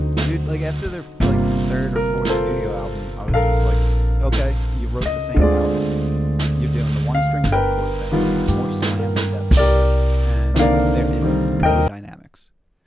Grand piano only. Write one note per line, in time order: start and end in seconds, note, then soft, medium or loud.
0.00 1.20 D3 soft
0.00 1.20 F#3 soft
0.00 1.20 C4 soft
0.00 1.21 D#4 soft
0.00 1.20 F#4 soft
0.00 1.21 C5 soft
0.00 0.16 D#5 medium
1.21 5.36 C3 soft
1.21 5.37 G3 soft
1.21 5.37 A#3 soft
1.21 2.28 F4 medium
1.96 2.25 A#4 medium
2.30 4.31 F4 soft
2.30 3.33 A4 soft
2.30 3.34 C5 medium
3.34 5.35 A4 medium
3.34 5.35 A#4 medium
3.34 4.31 F5 medium
5.06 5.36 D#5 medium
5.34 7.43 D3 soft
5.34 7.44 G#3 soft
5.34 7.45 C4 soft
5.39 5.42 F4 soft
5.39 7.43 G#4 soft
5.39 7.07 D5 medium
5.44 7.44 F4 soft
7.15 7.48 F5 medium
7.52 8.98 A#4 medium
7.52 9.52 B4 medium
7.52 8.48 G5 medium
8.12 9.51 D#3 soft
8.12 9.52 G3 soft
8.12 9.52 B3 soft
8.12 9.52 F4 medium
8.48 9.30 G4 soft
8.99 9.58 A#4 soft
9.57 11.59 G4 medium
9.57 10.60 A#4 medium
9.57 10.54 D5 medium
10.54 11.88 C3 soft
10.54 11.21 D#3 soft
10.54 11.88 A#3 soft
10.59 11.88 D3 soft
10.59 11.64 A#4 medium
10.59 11.88 D5 medium
10.59 11.64 F5 medium
11.22 11.88 D#3 soft
11.22 11.88 G3 soft
11.22 11.88 C4 soft
11.63 11.88 A#4 medium
11.63 11.88 D#5 medium
11.63 11.88 G5 medium